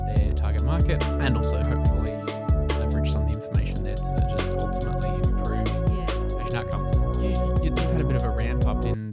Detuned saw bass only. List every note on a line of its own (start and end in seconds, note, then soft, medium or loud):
0.00 0.15 F#1 loud
0.16 1.42 D2 loud
1.43 2.05 D2 loud
2.49 3.32 D2 loud
3.54 4.80 F#1 loud
4.81 5.43 F#1 loud
5.45 6.70 A1 loud
6.71 6.91 F#1 loud
6.93 8.18 B1 loud
8.19 8.81 B1 loud
8.83 8.95 A1 medium